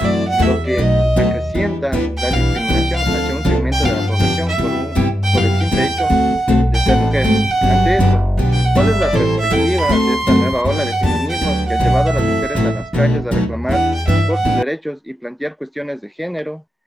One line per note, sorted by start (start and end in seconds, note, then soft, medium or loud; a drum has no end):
0.00 0.38 F#2 medium
0.00 0.22 C3 medium
0.00 0.23 E3 medium
0.00 0.23 F#3 medium
0.00 0.23 A3 medium
0.00 0.23 C4 medium
0.00 0.23 E4 medium
0.00 0.23 F#4 medium
0.00 0.24 A4 medium
0.05 0.27 D5 medium
0.28 0.43 F#5 loud
0.39 0.77 E2 medium
0.39 0.51 C3 medium
0.39 0.51 E3 medium
0.39 0.51 F#3 medium
0.39 0.51 A3 loud
0.39 0.51 C4 medium
0.39 0.51 E4 medium
0.39 0.51 F#4 medium
0.39 0.51 A4 loud
0.39 0.65 E5 loud
0.67 0.83 D5 loud
0.77 1.15 B1 medium
0.77 1.00 B2 medium
0.77 1.00 F#3 medium
0.77 1.00 A3 medium
0.77 1.00 D#4 medium
0.77 1.00 F#4 medium
0.77 1.00 B4 medium
0.77 1.49 D#5 medium
1.16 1.53 D#2 loud
1.16 1.28 B2 loud
1.16 1.28 F#3 medium
1.16 1.28 A3 medium
1.16 1.28 D#4 medium
1.16 1.28 F#4 loud
1.16 1.28 B4 loud
1.55 1.92 E2 medium
1.55 1.76 E3 medium
1.55 1.76 G3 medium
1.55 1.76 B3 medium
1.55 1.76 D4 medium
1.55 1.76 E4 medium
1.55 1.76 G4 medium
1.55 1.77 B4 medium
1.92 2.29 D2 loud
1.92 2.04 E3 loud
1.92 2.04 G3 medium
1.92 2.04 B3 medium
1.92 2.04 D4 loud
1.92 2.04 E4 loud
1.92 2.05 G4 loud
1.92 2.04 B4 loud
2.17 2.34 G5 loud
2.31 2.53 B1 medium
2.31 2.52 E3 medium
2.31 2.52 G3 medium
2.31 2.52 B3 medium
2.31 2.52 D4 medium
2.31 2.53 E4 medium
2.31 2.53 G4 medium
2.31 2.53 B4 medium
2.31 2.57 F5 medium
2.56 2.93 G5 loud
2.69 3.06 C2 medium
2.69 2.81 E3 medium
2.69 2.81 G3 medium
2.69 2.80 B3 medium
2.69 2.81 D4 medium
2.69 2.81 E4 medium
2.69 2.81 G4 medium
2.69 2.81 B4 loud
2.96 3.43 F5 loud
3.07 3.43 D2 medium
3.07 3.28 D3 medium
3.07 3.29 F3 medium
3.07 3.29 C4 medium
3.07 3.29 D4 medium
3.07 3.29 A4 medium
3.45 3.82 C2 loud
3.45 3.56 D3 medium
3.45 3.56 F3 medium
3.45 3.56 C4 medium
3.45 3.56 D4 loud
3.45 3.57 A4 loud
3.72 3.87 G5 loud
3.83 4.20 G2 medium
3.83 4.04 D3 medium
3.83 4.05 F3 medium
3.83 4.05 B3 medium
3.83 4.05 D4 medium
3.83 4.05 G4 medium
3.83 4.08 F5 medium
4.09 4.44 G5 loud
4.20 4.57 F2 loud
4.20 4.32 D3 loud
4.20 4.32 F3 medium
4.20 4.32 B3 medium
4.20 4.33 D4 medium
4.20 4.33 G4 medium
4.48 4.95 E5 medium
4.58 4.95 E2 medium
4.58 4.80 C3 medium
4.58 4.80 G3 medium
4.58 4.81 B3 medium
4.58 4.81 E4 medium
4.58 4.81 G4 medium
4.96 5.33 G2 loud
4.96 5.08 C3 medium
4.96 5.08 G3 medium
4.96 5.08 B3 medium
4.96 5.08 E4 medium
4.96 5.08 G4 loud
5.23 5.39 G5 loud
5.34 5.71 F#2 medium
5.34 5.56 C3 medium
5.34 5.56 G3 medium
5.34 5.56 B3 medium
5.34 5.56 E4 medium
5.34 5.56 G4 medium
5.34 5.61 F5 medium
5.60 6.00 G5 loud
5.72 6.09 E2 medium
5.72 5.84 C3 medium
5.72 5.84 G3 loud
5.72 5.84 B3 medium
5.72 5.84 E4 medium
5.72 5.84 G4 loud
5.98 6.49 F#5 loud
6.10 6.33 D2 medium
6.10 6.32 D3 medium
6.10 6.32 A3 medium
6.10 6.32 C4 medium
6.10 6.32 F#4 medium
6.10 6.32 A4 medium
6.34 muted upright bass stroke soft
6.48 6.85 B1 loud
6.48 6.60 D3 medium
6.48 6.60 A3 medium
6.48 6.60 C4 loud
6.48 6.60 F#4 loud
6.48 6.60 A4 loud
6.74 6.90 G5 loud
6.85 7.23 A1 loud
6.85 7.07 D3 medium
6.85 7.08 A3 medium
6.85 7.08 C4 medium
6.85 7.08 F#4 medium
6.85 7.08 A4 medium
6.85 7.12 F#5 loud
7.12 7.52 G5 loud
7.24 7.47 G#1 loud
7.24 7.36 D3 medium
7.24 7.36 A3 medium
7.24 7.36 C4 loud
7.24 7.36 F#4 loud
7.24 7.36 A4 loud
7.49 8.01 F#5 loud
7.49 muted upright bass stroke soft
7.61 7.99 G1 medium
7.61 7.84 D3 medium
7.61 7.84 F#3 medium
7.61 7.84 B3 medium
7.61 7.84 D4 medium
7.61 7.84 G4 medium
7.99 8.36 F#1 loud
7.99 8.11 D3 medium
7.99 8.12 F#3 loud
7.99 8.12 B3 loud
7.99 8.12 D4 loud
7.99 8.12 G4 loud
8.37 8.75 B1 loud
8.37 8.59 D3 medium
8.37 8.59 F#3 medium
8.37 8.60 B3 medium
8.37 8.60 D4 medium
8.37 8.60 G4 medium
8.52 8.67 G5 loud
8.65 8.79 F#5 medium
8.76 9.13 G1 loud
8.76 8.87 D3 medium
8.76 8.87 F#3 loud
8.76 8.88 B3 loud
8.76 8.87 D4 loud
8.76 8.87 G4 loud
8.76 9.04 E5 loud
9.02 9.17 D5 loud
9.13 9.50 A1 loud
9.13 9.35 E3 medium
9.13 9.35 G3 medium
9.13 9.35 C4 medium
9.13 9.35 E4 medium
9.13 9.35 A4 medium
9.13 9.39 C5 loud
9.39 9.54 E5 loud
9.51 9.88 E2 loud
9.51 9.63 E3 loud
9.51 9.63 G3 loud
9.51 9.63 C4 medium
9.51 9.63 E4 loud
9.51 9.64 A4 loud
9.51 9.80 G5 loud
9.78 9.93 B5 loud
9.89 10.26 D2 loud
9.89 10.11 D3 medium
9.89 10.11 A3 medium
9.89 10.11 C4 medium
9.89 10.11 F#4 medium
9.89 10.11 A4 medium
9.89 10.60 C6 loud
10.27 10.50 F#2 loud
10.27 10.39 D3 medium
10.27 10.39 A3 medium
10.27 10.39 C4 loud
10.27 10.40 F#4 loud
10.27 10.39 A4 loud
10.51 muted upright bass stroke soft
10.64 11.02 G2 medium
10.64 10.87 D3 medium
10.64 10.87 F#3 medium
10.64 10.87 B3 medium
10.64 10.87 D4 medium
10.64 10.87 G4 medium
10.64 10.93 G5 loud
10.92 11.04 F#5 loud
11.03 11.40 E2 loud
11.03 11.15 D3 medium
11.03 11.15 F#3 medium
11.03 11.15 B3 medium
11.03 11.15 D4 medium
11.03 11.15 G4 medium
11.03 11.27 A5 loud
11.29 11.64 G5 loud
11.41 11.78 D2 medium
11.41 11.63 D3 medium
11.41 11.63 F#3 medium
11.41 11.63 B3 medium
11.41 11.63 D4 medium
11.41 11.63 G4 medium
11.68 12.08 F#5 medium
11.79 12.16 B1 medium
11.79 11.91 D3 medium
11.79 11.91 F#3 medium
11.79 11.91 B3 medium
11.79 11.91 D4 medium
11.79 11.92 G4 medium
12.06 12.81 E5 medium
12.17 12.40 F#1 medium
12.17 12.39 C3 medium
12.17 12.39 E3 medium
12.17 12.39 F#3 medium
12.17 12.39 A3 medium
12.17 12.39 C4 medium
12.17 12.40 E4 medium
12.17 12.40 F#4 medium
12.17 12.39 A4 medium
12.42 muted upright bass stroke soft
12.55 12.78 A1 loud
12.55 12.67 C3 medium
12.55 12.67 E3 medium
12.55 12.67 F#3 medium
12.55 12.68 A3 medium
12.55 12.67 C4 medium
12.55 12.67 E4 medium
12.55 12.68 F#4 medium
12.55 12.67 A4 medium
12.80 muted upright bass stroke soft
12.93 13.16 B1 medium
12.93 13.15 B2 medium
12.93 13.15 F#3 medium
12.93 13.15 A3 medium
12.93 13.15 D#4 medium
12.93 13.15 F#4 medium
12.93 13.16 B4 medium
13.18 muted upright bass stroke soft
13.31 13.68 D#2 medium
13.31 13.43 B2 medium
13.31 13.42 F#3 medium
13.31 13.43 A3 medium
13.31 13.43 D#4 medium
13.31 13.43 F#4 loud
13.31 13.43 B4 medium
13.69 14.06 E2 medium
13.69 13.91 E3 medium
13.69 13.91 G3 medium
13.69 13.92 B3 medium
13.69 13.91 D4 medium
13.69 13.91 E4 medium
13.69 13.92 G4 medium
13.69 13.91 B4 medium
13.69 13.93 F#5 medium
13.94 14.07 G5 medium
14.07 14.44 G2 medium
14.07 14.19 E3 loud
14.07 14.19 G3 medium
14.07 14.19 B3 medium
14.07 14.19 D4 medium
14.07 14.19 E4 loud
14.07 14.20 G4 loud
14.07 14.19 B4 loud
14.07 14.30 E5 medium
14.31 14.63 F#5 medium
14.45 14.63 A2 medium
14.45 14.63 E3 medium
14.45 14.63 G3 medium
14.45 14.63 B3 medium
14.45 14.63 D4 medium
14.45 14.63 E4 medium
14.45 14.63 G4 medium
14.45 14.63 B4 medium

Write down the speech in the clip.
lo que acrecienta la discriminación hacia un segmento de la población por, un, por el simple hecho de ser mujer. Ante esto, ¿cuál es la perspectiva de esta nueva ola de feminismos que ha llevado a las mujeres a las calles a reclamar por sus derechos y plantear cuestiones de género,